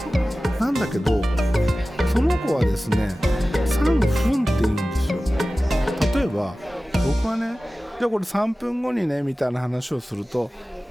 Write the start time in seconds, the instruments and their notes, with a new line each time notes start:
Already playing: analog synth pad D#3 G3 C4 G4, fm electric piano G3 C4 D#4 G4
0.00 shaker
0.13 synth pluck C5, kick, high conga
0.31 shaker
0.45 clean electric guitar G4 A#4, kick, cross-stick, high conga, shaker
0.62 shaker
0.75 fm electric piano G3 C4 D#4 G4, clean electric guitar A4 C5, open hi-hat, low conga, shaker
0.92 high conga, shaker
1.05 analog synth bass A#1, analog synth pad D3 F3 A#3 F4, fm electric piano F3 A#3 D4 F4, synth pluck F5, kick, cross-stick, low conga, shaker
1.23 clean electric guitar A#4 D5, shaker
1.37 clean electric guitar G4 A#4, synth pluck D5, high conga, shaker
1.54 fm electric piano F3 A#3 D4 F4, synth pluck C5, cross-stick, mid tom, shaker
1.68 clean electric guitar F4 C5, kick, shaker
1.85 shaker
1.99 analog synth bass C2, clean electric guitar A#4 D5, synth pluck A#4, cross-stick, high conga
2.16 cross-stick, shaker
2.30 clean electric guitar F4 C5, shaker
2.48 shaker
2.61 synth pluck A#4, kick, high conga
2.78 shaker
2.92 clean electric guitar F4 A#4, kick, cross-stick, high conga, shaker
3.09 shaker
3.23 analog synth bass F1, fm electric piano F3 A#3 D4 F4, clean electric guitar A4 C5, synth pluck C5, kick, open hi-hat, low conga, shaker
3.40 high conga, shaker
3.53 analog synth bass A#1, analog synth pad D#3 G3 G4, fm electric piano G3 A#3 D#4 G4, synth pluck A#4, cross-stick, low conga, shaker
3.71 clean electric guitar A#4 D5, shaker
3.85 clean electric guitar G4 A#4, synth pluck A#4, high conga, shaker
4.02 fm electric piano G3 A#3 D#4 G4, synth pluck C5, cross-stick, mid tom, shaker
4.16 clean electric guitar G4 C5, shaker
4.33 shaker
4.47 analog synth bass C2, fm electric piano G3 C4 D#4 G4, analog synth pad C4, clean electric guitar G4 D5, synth pluck D5, mid tom, open hi-hat, high conga, shaker
4.64 cross-stick, shaker
4.78 clean electric guitar G4 C5, shaker
4.95 analog synth bass C2, shaker
5.08 synth pluck C5, high conga
5.26 analog synth bass A#1, shaker
5.40 clean electric guitar G4 A#4, cross-stick, high conga, shaker
5.57 analog synth bass C2, shaker
5.70 analog synth bass F1, fm electric piano G3 C4 D#4 G4, clean electric guitar A4 C5, synth pluck D#5, open hi-hat, low conga, shaker
5.87 cross-stick, high conga, shaker
6.01 analog synth bass A#1, analog synth pad D3 F3 A#3 F4, fm electric piano F3 A#3 D4 F4, clean electric guitar A#4, synth pluck D5, kick, snare, high conga
6.94 analog synth bass A#1, fm electric piano F3 A#3 D4 F4, clean electric guitar A#4, synth pluck D5, kick, crash, high conga